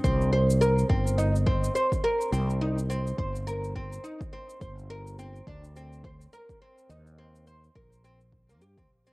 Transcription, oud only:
X:1
M:4/4
L:1/16
Q:"Swing 16ths" 1/4=105
K:Cm
V:1 name="Oud"
C2 c z B2 C2 E z C2 c z B2 | C2 E z C2 c z B2 C2 E z C2 | c z B2 C2 D z C2 c z B2 C2 | E z C2 c z B2 C z2 B, G C z C |]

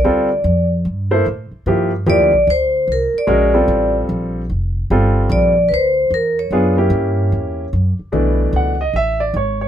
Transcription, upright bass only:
X:1
M:4/4
L:1/8
Q:"Swing" 1/4=148
K:Gdor
V:1 name="Upright bass" clef=bass
D,,2 F,,2 G,,2 A,, z | G,,2 (3E,, D,, B,,, D,,2 C,, z | B,,,2 A,,,2 B,,,2 F,,,2 | G,,,2 B,,,2 D,,2 E,,2 |
^F,,2 G,,2 E,,2 F,, z | [K:Bdor] B,,,2 C,,2 A,,,2 G,,,2 |]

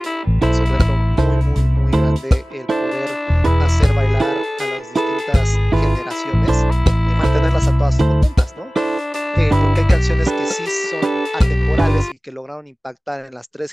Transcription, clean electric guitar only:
X:1
M:4/4
L:1/16
Q:"Swing 16ths" 1/4=79
K:Am
V:1 name="Clean electric guitar"
z2 [EAc] z3 [EAc] z3 [EAc] z3 [EAc] z | z2 [E^GB] z3 [EGB] z3 [EGB] z3 [EGB] z | z2 [EAc] z3 [EAc] z3 [EAc] z3 [EAc] z | z2 [DGB] z3 [DGB] z3 [DGB] z3 [DGB] z |]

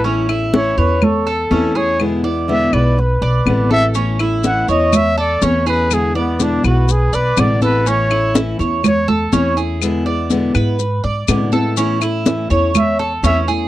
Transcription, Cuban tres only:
X:1
M:4/4
L:1/8
Q:1/4=123
K:A
V:1 name="Cuban tres"
C E2 c2 A C G- | G d2 B2 d2 A | C E2 c2 A C G- | G d2 B2 d2 A |
C E2 c2 A C G- | G d2 B2 d2 A | C E2 c2 A C G |]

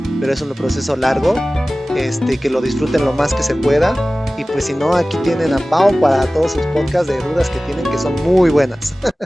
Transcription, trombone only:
X:1
M:4/4
L:1/8
Q:"Swing" 1/4=184
K:Ador
V:1 name="Trombone" clef=bass
z6 E D | D B, F, D, C, G,, z2 | z2 B, G, A, C, F, A, | A,3 F, E, F, G, E, |
F, A,, ^C, E, (3C, C, D, E, E, | F, C, z G, F, F,3 | A, F,2 z4 z |]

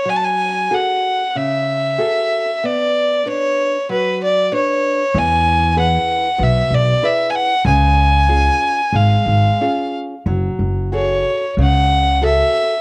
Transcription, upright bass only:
X:1
M:4/4
L:1/8
Q:1/4=94
K:F#m
V:1 name="Upright bass" clef=bass
z8 | z8 | E,,4 B,,, B,,, z2 | C,,4 G,,, G,,, z2 |
F,,, F,,,3 C,,4 |]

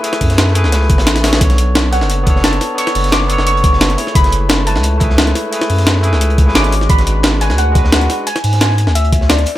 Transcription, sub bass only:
X:1
M:4/4
L:1/16
Q:1/4=175
K:F#m
V:1 name="Sub bass" clef=bass
z2 F,,4- F,, C,,3 F,,, A,,,4- A,,, | B,,,6- B,,, F,,,6- F,,, z2 | z2 F,,,4- F,,, F,,,6- F,,, z2 | F,,,6- F,,, C,,6- C,, z2 |
z2 F,,4- F,, C,,4- C,, G,,,4 | G,,,6- G,,, D,,6- D,, z2 | z2 G,,4- G,, D,,6- D,, z2 |]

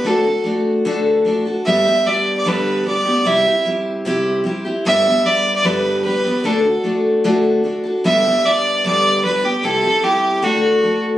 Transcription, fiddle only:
X:1
M:4/4
L:1/16
Q:1/4=150
K:G
V:1 name="Fiddle"
A4 z12 | e4 d3 d B4 d4 | e4 z12 | e4 d3 d B4 B4 |
A4 z12 | e4 d4 d4 B2 G2 | A4 G4 F6 z2 |]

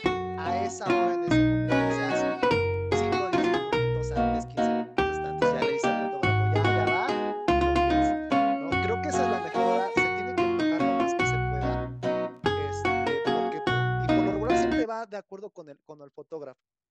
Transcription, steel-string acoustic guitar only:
X:1
M:3/4
L:1/8
Q:1/4=146
K:F#
V:1 name="Steel-string acoustic guitar"
z2 [F,A,CF] z [F,A,CF] z | z2 [F,B,CD] z [F,B,CD] z | z2 [F,A,CF] z [F,A,CF] z | z2 [A,B,DF] z [A,B,DF] z |
z2 [=G,A,D=G] z [G,A,DG] z | z2 [G,B,DF] z [G,B,DF] z | z2 [G,B,CE] z [G,B,CE] z | z2 [F,A,CF] z [F,A,CF] z |
z2 [F,A,CF] z [F,A,CF] z | z2 [F,B,CD] z [F,B,CD] z | z2 [F,A,CF] z [F,A,CF] z | z2 [A,B,DF] z [A,B,DF] z |]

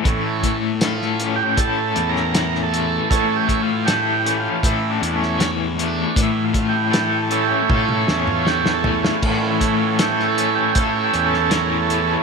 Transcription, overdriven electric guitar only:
X:1
M:4/4
L:1/8
Q:1/4=78
K:A
V:1 name="Overdriven electric guitar"
[A,,E,A,CA] A, A C A C E, A, | A,, A, A C A C E, A, | A,, A, A C A C E, A, | A,, A, A C A C E, A, |]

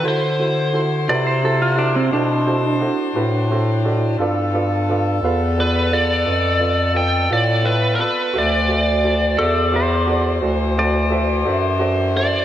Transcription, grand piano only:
X:1
M:12/8
L:1/8
Q:3/8=58
K:Dmix
V:1 name="Grand piano"
[EFAc] [EFAc] [EFAc] [EFAB] [EFAc] [EFAd] [EFAc] [EFAc] [EFAc] [EFAB] [EFAc] [EFAd] | [=FABd] [FABd] [FABd] [FAB=f] [FABd] [FABd] [FABd] [FABd] [FABd] [FABf] [FABe] [FABd] | [FAce] [FAce] [FAce] [FAce] [FAce] [FAcd] [FAcd] [FAcd] [FAce] [FAce] [FAcd] [FAce] |]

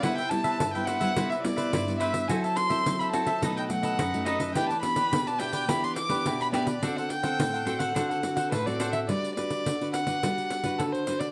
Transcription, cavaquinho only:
X:1
M:4/4
L:1/16
Q:1/4=106
K:G
V:1 name="Cavaquinho"
[EBce] [Bce] z [Bce]2 [Bce] [EBce] [Bce] [EBce] [Bce] z [Bce] [EBce]2 [EBce] [Bce] | [FAce] [Ace] z [Ace]2 [Ace] [FAce] [Ace] [^DAB^d] [ABd] z [ABd] [DABd]2 [DABd] [ABd] | [EGBd] [GBd] z [GBd]2 [GBd] [EGBd] [GBd] [EGBd] [GBd] z [GBd] [EGBd]2 [EGBd] [GBd] | [DAcf] [Acf] z [Acf]2 [Acf] [DAcf] [Acf] [DAcf] [Acf] z [Acf] [DAcf]2 [DAcf] [Acf] |
z16 |]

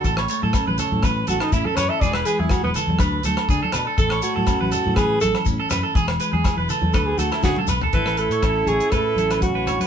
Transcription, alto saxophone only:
X:1
M:4/4
L:1/16
Q:1/4=122
K:A
V:1 name="Alto saxophone"
F z8 z F ^D E A c e | d B G E F B, z8 z2 | A2 F6 G2 A2 z4 | z8 A G F E F2 z2 |
B2 A4 G2 A4 F4 |]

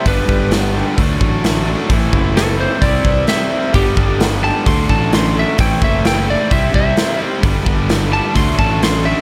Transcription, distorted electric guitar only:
X:1
M:4/4
L:1/8
Q:1/4=130
K:G
V:1 name="Distorted electric guitar" clef=bass
[G,,D,G,B,D]4 [D,F,A,D]4 | [A,,E,A,CE]4 [C,G,CE]4 | [G,,D,G,B,D]4 [D,F,A,D]4 | [A,,E,A,CE]4 [C,G,CE]4 |
[G,,D,G,B,D]4 [D,F,A,D]4 |]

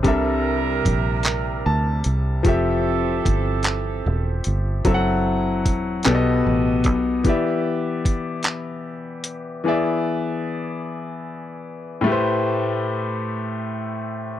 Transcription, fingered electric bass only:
X:1
M:6/8
L:1/8
Q:3/8=50
K:Am
V:1 name="Fingered electric bass" clef=bass
C,,2 _B,,,2 D,, C,, | F,,,2 G,,,2 E,,, G,,, | ^F,,,2 E,,, B,,, A,,, B,,, | z6 |
z6 | z6 |]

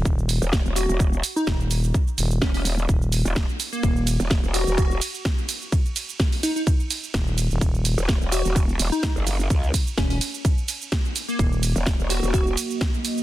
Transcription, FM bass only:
X:1
M:4/4
L:1/16
Q:"Swing 16ths" 1/4=127
K:Ebm
V:1 name="FM bass" clef=bass
E,,,3 z8 z E,,,4 | z2 E,,,2 z4 E,,,3 z4 z | E,,,3 z12 z | z12 E,,,3 E,,, |
E,,,3 z12 z | z4 E,,,2 z8 z2 | E,,,3 z12 z |]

